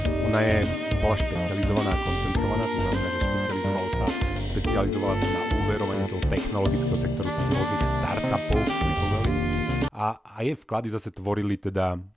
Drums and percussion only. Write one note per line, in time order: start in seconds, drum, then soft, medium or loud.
0.05 kick loud
0.05 hi-hat pedal medium
0.05 ride medium
0.33 ride medium
0.49 snare soft
0.62 snare loud
0.62 ride medium
0.91 kick loud
0.91 ride medium
1.20 kick loud
1.20 ride medium
1.48 ride medium
1.63 kick loud
1.63 snare soft
1.76 snare loud
1.76 ride medium
1.91 kick loud
1.91 snare soft
2.06 open hi-hat medium
2.06 ride medium
2.35 kick loud
2.35 hi-hat pedal medium
2.35 ride medium
2.63 ride medium
2.79 snare soft
2.92 snare loud
2.92 ride medium
3.20 kick medium
3.20 ride medium
3.49 ride medium
3.78 ride medium
3.93 kick loud
4.07 snare loud
4.07 ride medium
4.21 kick loud
4.21 snare soft
4.36 open hi-hat medium
4.36 ride medium
4.64 kick loud
4.64 ride medium
4.93 ride medium
5.21 snare loud
5.21 ride medium
5.50 kick loud
5.50 ride medium
5.79 ride medium
6.08 ride medium
6.22 kick loud
6.37 snare loud
6.37 ride medium
6.65 kick loud
6.65 open hi-hat medium
6.65 ride medium
6.94 hi-hat pedal medium
6.94 ride medium
7.23 ride medium
7.38 snare soft
7.51 snare loud
7.51 ride medium
7.79 kick loud
7.79 ride medium
8.09 ride medium
8.38 ride medium
8.52 kick loud
8.66 snare loud
8.66 ride medium
8.81 kick medium
8.81 snare soft
8.96 open hi-hat medium
8.96 ride medium
9.24 kick loud
9.24 hi-hat pedal medium
9.24 ride medium
9.53 ride medium
9.68 snare soft
9.81 snare loud
9.81 ride medium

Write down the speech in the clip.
ona je, bola špecializovaná a koncentrovaná, to znamená, že špecializovalo sa, špecializovala sa na úverovanie toho technologického sektoru tých rôznych startupov v Silicon Valley a, a jej vklady zase tvorili teda